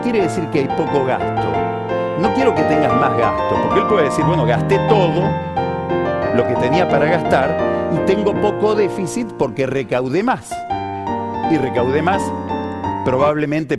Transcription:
Already playing: A#2 F3 A#3 D4 A#4 C5 F5 G5 A5
0.19 A2 A4 F5
0.53 F3 C4
0.70 A#4 G5
0.87 F3 C4 C5 A5
1.20 A2 A4 F5
1.37 A#4 G5
1.54 F3 C4 A4 F5
1.89 F3 C4 F4 C5
2.24 G2 A#4 G5
2.40 A4 F5
2.56 F3 A#3 D4 G4 D#5
2.72 A4 F5
2.90 F3 A#3 D4 F5 D6
3.22 G2 D#5 C6
3.38 C5 A5
3.55 F3 A#3 D4 D5 A#5
3.71 F5 D6
3.88 F3 A#3 D4 D#5 C6
4.22 D#2 D#5 A#5
4.55 D#3 G3 C4
4.71 C5 A5
4.88 D#3 G3 C4 A#4 G5
5.22 F2 C5 A5
5.56 C3 F3 C4 A#4 G5
5.90 C3 F3 C4 F4 C5
6.05 F4 D5
6.22 G2 G4 D#5
6.55 D#3 A#3 D#5 A#5
6.73 A#4 G5
6.89 D#3 A#3 A4 F5
7.08 A#4 G5
7.25 F2 A#4 F5
7.42 G4 D#5
7.59 F3 A#3 D4 F4 D5
7.96 F2 F3 A3 D#4 C5
8.32 A#2 F3 A#3 D4 C5
8.36 F4
8.75 D4 A#4
10.51 F5
10.70 G2 G5
11.07 A#3 D4 A#5
11.34 A5
11.43 A#3 D4 G5
11.76 F#2 A5
12.13 A3 C4 D4 A#5
12.49 A3 C4 D4 A5
12.84 G2 A#5
13.19 G3 D4 G4 C6

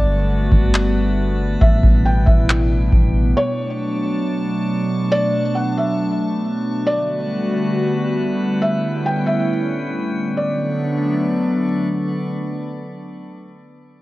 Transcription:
Already playing: G1 D3 G3 A3 B3 D4 F#4 B4 D5 F#5 A5
0.52 G1, kick
0.74 clap
1.61 A1 B2 E4 E5 G5, kick
1.83 A1, kick
2.05 G5
2.26 A1 E5, kick
2.49 clap
2.92 A1, kick
3.36 B2 F#3 A3 D4 C#5 A5 C#6
5.12 D5
5.55 F#5
5.77 E5
6.87 D3 G3 B3 D4 F#4 B4 D5 F#5
8.62 A2 C#4 E4 E5 G5
9.06 G5
9.26 E5
10.37 D3 F#3 A3 B3 D4 A4 D5 C#6

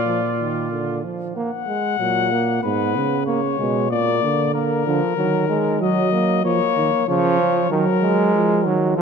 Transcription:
Already playing: A#2 F4 D5
0.07 F3
0.39 D#3
0.71 D3
1.04 F3
1.36 A#3 F#5
1.68 G#3
1.99 A#2 F#3
2.31 A#3
2.62 G#2 B3 B4
2.95 C#3
3.26 A#3 C#5
3.58 B2 G#3
3.91 A#2 A#3 D5
4.23 D3
4.54 A#3 A#4
4.86 D3 F3
5.18 D#3 F#3
5.49 G#3
5.81 F#3 D#5
6.12 A#3
6.44 F3 A#3 C#5
6.76 D#3
7.08 C#3 F3 C#5
7.40 F3
7.71 D#3 F#3 A#4
8.02 G#3
8.35 F3
8.65 D#3 F#3
8.97 F3

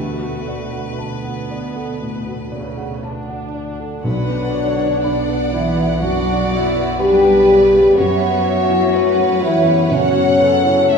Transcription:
Already playing: D2 B2 A3 F#4 B4
0.21 F#4
0.48 D5
0.73 F#5
0.99 B3 A5
1.25 F#5
1.51 D5
1.76 A4
2.00 A2
2.27 F#4
2.52 C#3 D5
2.77 F#5
3.03 D4 A5
3.29 F#5
3.54 D5
3.80 A4
4.03 B1 B2 D3 F#3 D4 B4 D5 F#5
4.29 B3
4.53 B4 C#5
4.79 B4
5.03 B3 D5 F#5 B5
5.29 B4
5.52 E3 B3 E4 D5 E5
5.77 B4
6.00 F#2 F#3 B3 D4 F#4 D5 F#5
6.26 B3
6.51 E4 D5
6.76 B4
6.98 G3 D4 G4 B4 D5 G5 B5
7.22 B4
7.47 C#3 D5
7.72 B4
7.96 F#2 F#3 B3 C#4 F#4 B4 C#5 E5 F#5
8.21 B3
8.45 B4 E5
8.70 E4
8.94 A3 B4 C#5 E5 F#5
9.19 B4
9.42 E3 G3 E4 E5
9.66 B3
9.91 C#3 F#3 C#4 F#4 C#5 F#5
10.16 B3
10.40 A4 B4
10.65 E4
10.88 A3 C#5 E5

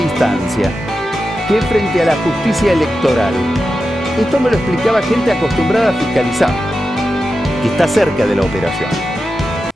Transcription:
Already playing: G2 D3 G3 B3 D4
0.15 G1 G2 D3 G3, cross-stick, open hi-hat
0.39 B1 G2 D3 G3 B3, open hi-hat
0.64 A1 A2 E3 A3, kick, open hi-hat
0.88 A2 E3 A3 G4, open hi-hat
1.13 A1 A2 E3 A3, cross-stick, open hi-hat
1.37 A1 A2 E3 A3 F#4, open hi-hat
1.61 E2 A2 E3 A3, kick, open hi-hat
1.85 A1 A2 E3 A3 C#4, open hi-hat
2.10 A1 A2 E3 A3 E4, cross-stick, open hi-hat
2.34 D2 A2 E3 A3, open hi-hat
2.47 E4
2.58 E1 E2 B2 E3, kick, open hi-hat
2.83 E2 B2 E3 C#4, open hi-hat
3.07 E1 E2 B2 E3 G3 C#4, cross-stick, open hi-hat
3.32 E1 E2 B2 E3 B3, open hi-hat
3.55 B1 E2 B2 E3 G3 C#4, kick, open hi-hat
3.80 E1 E2 B2 E3 B3, open hi-hat
4.04 E1 E2 B2 E3, cross-stick, open hi-hat
4.29 A1 E2 B2 E3 G3, open hi-hat
4.53 B1 B2 F#3 B3, kick, open hi-hat
4.77 B2 F#3 B3 D4, open hi-hat
5.01 B1 B2 F#3 B3, cross-stick, open hi-hat
5.15 C#4
5.26 B1 B2 F#3 B3 F#4, open hi-hat
5.50 F#2 B2 F#3 B3, kick, open hi-hat
5.74 B1 B2 F#3 B3 D4 F#4, open hi-hat
5.99 B1 B2 F#3 B3, cross-stick, open hi-hat
6.24 A1 B2 F#3 B3 F#4, open hi-hat
6.48 G1 G2 D3 G3 G4, kick, open hi-hat
6.72 G2 D3 G3 B3 F#4, open hi-hat
6.96 G1 G2 D3 G3 B3 G4, cross-stick, open hi-hat
7.21 G1 G2 D3 G3, open hi-hat
7.33 E4
7.45 D2 G2 D3 G3 B3 D4, kick, open hi-hat
7.69 G1 G2 D3 G3 D4, open hi-hat
7.93 G1 G2 D3 G3, cross-stick, open hi-hat
8.18 G1 G2 D3 G3 B3, open hi-hat
8.42 A1 A2 E3 A3, kick, open hi-hat
8.67 A2 E3 A3 F#4, open hi-hat
8.91 A1 A2 E3 A3, snare, open hi-hat
9.15 A1 A2 E3 A3 E4, open hi-hat
9.39 E2 A2 E3 A3, kick, open hi-hat
9.64 A1 A2 E3 A3 C#4, open hi-hat

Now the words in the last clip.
instancia, que frente a la justicia electoral. Esto me lo explicaba gente acostumbrada a fiscalizar, que está cerca de la operación.